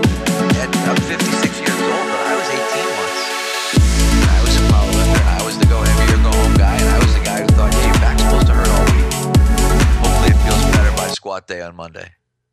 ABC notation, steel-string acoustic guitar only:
X:1
M:4/4
L:1/16
Q:1/4=129
K:A
V:1 name="Steel-string acoustic guitar"
[F,A,CA] z2 [F,A,Cc]4 [F,A,CA] [F,A,CA] z2 [F,A,Cc]4 [F,A,CA] | z16 | z16 | z16 |
z16 | z16 |]